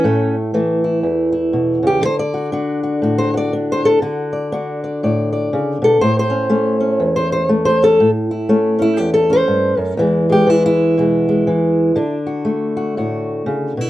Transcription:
0.00 0.34 C#4 medium
0.00 0.83 E4 soft
0.04 1.03 A2 medium
0.04 0.54 A3 soft
0.54 2.00 E3 medium
0.54 2.52 A3 soft
0.84 1.31 E4 soft
1.03 2.03 E2 medium
1.32 1.86 E4 soft
1.53 1.82 B2 medium
1.83 2.03 C#3 medium
1.87 2.03 G4 medium
2.01 4.00 D3 medium
2.05 2.19 C5 loud
2.19 3.18 D5 medium
2.34 2.53 F#4 soft
2.52 3.51 D4 medium
2.52 2.83 F#4 soft
2.83 3.03 F#4 soft
3.02 4.01 A2 medium
3.02 3.32 F#4 soft
3.18 3.35 C5 medium
3.34 3.85 F#4 soft
3.34 3.53 D5 medium
3.53 4.00 D4 medium
3.72 3.87 C5 medium
3.85 4.01 A4 medium
4.02 6.00 D3 medium
4.02 4.51 F#4 medium
4.33 4.82 D5 soft
4.52 5.98 D4 medium
4.52 5.84 F#4 soft
4.84 5.02 D5 soft
5.03 5.52 A2 medium
5.03 5.31 D5 soft
5.33 5.99 D5 soft
5.53 5.81 C#3 medium
5.82 6.01 B2 medium
5.82 6.00 A4 medium
6.01 7.00 A2 medium
6.01 6.17 C5 loud
6.19 7.15 C5 medium
6.30 6.50 C#4 soft
6.50 7.48 A3 medium
6.50 6.80 C#4 soft
6.80 7.79 C#4 soft
7.00 7.99 E2 medium
7.16 7.31 C5 medium
7.32 7.49 C5 medium
7.49 7.96 A3 medium
7.65 7.82 C5 medium
7.82 7.98 C#4 soft
7.82 8.09 A4 loud
8.00 8.99 A2 medium
8.31 8.81 E4 soft
8.49 9.95 A3 medium
8.49 8.77 C#4 soft
8.79 9.28 C#4 soft
8.79 8.98 E4 medium
8.97 9.47 E2 medium
8.97 9.13 G4 medium
9.14 9.31 A4 medium
9.30 9.96 C#4 soft
9.30 9.79 C5 loud
9.48 9.77 G2 medium
9.77 9.97 F#2 medium
9.77 9.98 A#4 loud
9.97 11.96 E2 medium
9.97 10.46 E3 medium
9.97 10.28 G#3 soft
10.30 10.98 G#3 soft
10.30 10.50 G4 medium
10.47 11.46 E3 medium
10.47 10.65 E4 medium
10.66 12.14 E4 medium
10.98 11.47 B2 medium
10.98 11.28 G#3 soft
11.29 11.95 G#3 soft
11.47 11.94 E3 medium
11.96 13.90 D3 medium
11.96 13.90 D4 medium
12.27 12.75 F#4 soft
12.45 13.90 A3 medium
12.77 12.96 F#4 soft
12.97 13.46 A2 medium
12.97 13.81 F#4 soft
13.46 13.75 C#3 medium
13.77 13.90 B2 medium
13.77 13.90 E4 medium

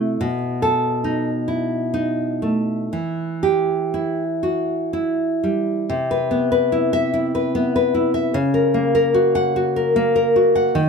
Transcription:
0.00 0.16 C3 medium
0.00 0.21 A3 medium
0.00 0.20 E4 medium
0.00 0.20 F#4 medium
0.21 2.89 B2 medium
0.62 1.29 A4 medium
1.04 1.92 D#4 medium
1.48 2.93 E4 soft
1.94 2.93 D#4 medium
2.42 2.93 A3 soft
2.93 5.84 E3 medium
3.43 4.22 G4 medium
3.94 4.92 E4 soft
4.43 5.88 F#4 soft
4.93 5.88 E4 medium
5.43 5.88 G3 soft
5.89 8.31 C3 medium
6.11 6.50 B4 medium
6.31 7.54 B3 medium
6.52 6.93 B4 medium
6.72 7.12 E4 medium
6.93 7.25 E5 medium
7.14 7.93 E4 medium
7.35 7.74 B4 medium
7.55 8.35 B3 medium
7.76 8.14 B4 medium
7.94 8.34 E4 medium
8.14 8.34 E5 medium
8.34 10.71 C#3 medium
8.54 8.94 A#4 medium
8.74 9.95 A#3 medium
8.95 9.75 A#4 medium
9.14 9.55 F#4 medium
9.35 9.68 F#5 medium
9.56 10.35 F#4 medium
9.76 10.14 A#4 medium
9.96 10.75 A#3 medium
10.16 10.75 A#4 medium
10.36 10.75 F#4 medium
10.56 10.75 F#5 medium
10.75 10.89 D#3 medium

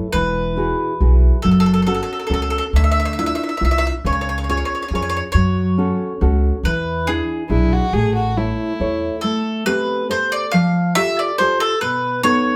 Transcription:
0.13 0.70 E1 medium
0.13 0.56 E3 soft
0.13 1.42 B4 medium
0.57 0.92 E4 soft
0.57 0.92 F#4 soft
0.57 0.93 G#4 soft
1.00 1.29 B1 medium
1.00 1.36 E4 soft
1.00 1.36 F#4 soft
1.00 1.36 G#4 soft
1.42 2.01 F#1 medium
1.42 1.86 F#3 soft
1.42 1.50 A4 medium
1.51 1.59 A4 soft
1.60 1.65 A4 medium
1.66 1.72 A4 medium
1.74 1.80 A4 medium
1.82 1.85 A4 soft
1.87 2.22 C#4 soft
1.87 2.22 F#4 soft
1.87 1.93 A4 medium
1.87 2.22 A4 medium
1.95 2.01 A4 medium
2.03 2.11 A4 medium
2.13 2.18 A4 soft
2.20 2.25 A4 soft
2.27 2.58 C#2 medium
2.27 2.65 C#4 soft
2.27 2.65 F#4 soft
2.27 2.32 A4 medium
2.31 2.65 A4 soft
2.31 2.40 A4 medium
2.42 2.49 A4 medium
2.50 2.56 A4 medium
2.58 2.64 A4 medium
2.73 3.30 D2 medium
2.73 3.16 D3 medium
2.73 2.82 E5 medium
2.84 2.90 E5 medium
2.92 2.98 E5 medium
3.00 3.04 E5 medium
3.05 3.11 E5 medium
3.13 3.18 E5 medium
3.18 3.53 D4 soft
3.18 3.53 E4 soft
3.18 3.53 F4 soft
3.18 3.25 E5 medium
3.26 3.34 E5 medium
3.35 3.42 E5 medium
3.43 3.48 E5 soft
3.49 3.55 E5 soft
3.57 3.96 D4 soft
3.57 3.96 E4 soft
3.57 3.96 F4 soft
3.57 3.63 E5 soft
3.61 3.90 C2 medium
3.61 3.70 E5 medium
3.71 3.77 E5 medium
3.78 3.86 E5 medium
3.87 3.93 E5 medium
4.05 4.61 C#2 medium
4.05 4.47 C#3 medium
4.05 4.11 C#5 medium
4.13 4.20 C#5 medium
4.21 4.28 C#5 medium
4.29 4.35 C#5 medium
4.38 4.43 C#5 medium
4.44 4.48 C#5 soft
4.49 4.83 C#4 soft
4.49 4.84 F4 soft
4.49 4.84 G#4 soft
4.49 4.56 C#5 medium
4.57 4.64 C#5 soft
4.65 4.72 C#5 medium
4.75 4.80 C#5 soft
4.82 4.87 C#5 soft
4.88 5.19 F2 medium
4.88 4.94 C#5 soft
4.93 5.27 C#4 soft
4.93 5.27 F4 soft
4.93 5.27 G#4 soft
4.93 5.01 C#5 medium
5.02 5.08 C#5 medium
5.10 5.15 C#5 medium
5.17 5.23 C#5 medium
5.32 5.91 F#2 medium
5.32 5.77 F#3 medium
5.32 6.65 C#5 medium
5.78 6.13 C#4 soft
5.78 6.13 F#4 soft
5.78 6.13 A4 soft
6.21 6.49 C#2 medium
6.21 6.56 C#4 soft
6.21 6.56 F#4 soft
6.21 6.56 A4 soft
6.63 7.20 E2 medium
6.63 7.07 E3 medium
6.63 7.09 B4 medium
7.07 7.42 D4 soft
7.07 7.42 E4 soft
7.07 8.76 G#4 medium
7.07 7.43 G#4 medium
7.49 7.78 B1 medium
7.49 7.85 D4 soft
7.49 7.74 E4 medium
7.49 7.85 E4 soft
7.49 7.85 G#4 soft
7.73 7.94 F#4 medium
7.93 8.49 A1 medium
7.93 8.36 A3 medium
7.93 8.15 G#4 medium
8.15 8.38 F#4 medium
8.37 8.72 A3 soft
8.37 9.24 E4 medium
8.37 8.72 E4 soft
8.37 8.72 C#5 medium
8.80 9.08 E2 medium
8.80 9.15 E4 soft
8.80 9.15 A4 soft
8.80 9.16 C#5 soft
9.21 9.66 A3 medium
9.21 9.63 A4 medium
9.66 10.02 C4 soft
9.66 10.01 G4 soft
9.66 10.01 A4 soft
9.66 10.06 B4 loud
10.09 10.44 G4 soft
10.09 10.44 A4 soft
10.09 10.44 C5 soft
10.09 10.32 C5 medium
10.32 10.51 D5 medium
10.52 10.95 F3 medium
10.52 10.95 F5 medium
10.95 11.31 F4 soft
10.95 11.31 G4 soft
10.95 11.31 A4 medium
10.95 11.17 E5 loud
11.19 11.38 D5 medium
11.38 11.74 F4 soft
11.38 11.74 G4 soft
11.38 11.74 A4 medium
11.38 11.60 C5 medium
11.60 11.79 A4 medium
11.81 12.23 B2 soft
11.81 12.21 B4 medium
12.23 12.56 B3 medium
12.23 12.56 D#4 soft
12.23 12.56 A4 medium
12.23 12.56 C#5 loud

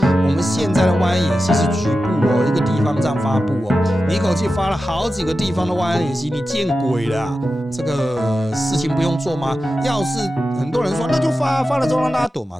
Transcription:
0.02 0.25 F#2 medium
0.02 0.73 C#4 medium
0.02 0.73 A4 medium
0.39 0.56 A2 medium
0.57 0.75 G#2 medium
0.75 1.46 F#2 medium
0.75 1.46 A3 medium
0.75 0.93 C#5 medium
0.94 1.11 B4 medium
1.12 1.29 C#5 medium
1.30 1.48 D5 medium
1.48 1.71 F2 loud
1.48 2.20 G#3 medium
1.48 1.71 F5 medium
1.85 2.03 G#2 medium
1.85 2.08 C#5 medium
2.03 2.22 A2 medium
2.22 2.40 B2 loud
2.22 3.67 G#3 medium
2.22 2.29 B4 medium
2.29 2.36 C#5 medium
2.37 2.95 B4 medium
2.41 2.59 C#3 medium
2.59 2.78 A2 medium
2.78 2.96 G#2 medium
2.96 3.15 B2 medium
2.96 3.20 C#5 medium
3.16 3.34 A2 medium
3.33 3.56 G#2 medium
3.33 3.56 B4 medium
3.70 4.43 F#2 medium
3.70 4.43 A3 medium
3.70 3.89 A4 medium
3.89 4.07 B4 medium
4.08 4.26 C#5 medium
4.27 4.45 D5 medium
4.46 5.18 D2 medium
4.46 4.69 A4 medium
4.82 5.01 C#5 medium
5.01 5.20 B4 medium
5.20 5.38 E2 medium
5.20 5.92 A4 medium
5.39 5.57 F#2 medium
5.57 5.75 G#2 medium
5.75 5.94 A2 medium
5.94 6.66 B2 medium
5.94 6.18 G#4 medium
6.32 6.50 B4 medium
6.50 6.68 C#5 medium
6.69 6.92 C#3 medium
6.69 6.92 F5 medium
7.05 7.24 D3 medium
7.05 7.29 A4 medium
7.24 7.42 C#3 medium
7.43 8.14 B2 medium
7.43 7.66 B4 medium
7.80 7.98 C#5 medium
7.98 8.16 D5 medium
8.16 8.40 A2 medium
8.16 8.39 E5 medium
8.52 8.71 C#3 medium
8.52 8.76 F#5 medium
8.72 8.90 D3 medium
8.89 9.13 C#3 medium
8.89 9.61 E5 medium
9.26 9.45 E3 medium
9.46 9.63 D3 medium
9.63 10.35 C#3 medium
9.63 9.68 F#5 medium
9.70 9.77 E5 medium
9.77 9.92 F#5 medium
10.00 10.18 G5 medium
10.19 11.07 F#5 medium
10.36 10.59 B2 medium
10.72 10.91 D3 medium
10.91 11.09 E3 medium
11.09 11.80 C3 medium
11.09 11.32 D#5 medium
11.46 11.64 F#5 medium
11.64 11.82 E5 medium
11.82 12.05 D#3 medium
11.82 11.90 D#5 medium
11.90 11.98 E5 medium
11.98 12.06 D#5 medium
12.06 12.14 E5 medium
12.14 12.22 D#5 medium
12.18 12.25 C#3 medium
12.18 12.25 E5 medium

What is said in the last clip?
我们现在的万安演习是局部哦，一个地方这样发布哦，你一口气发了好几个地方的万安演习，你见鬼了！这个事情不用做吗？要是很多人说，那就发发了之后让大家躲嘛。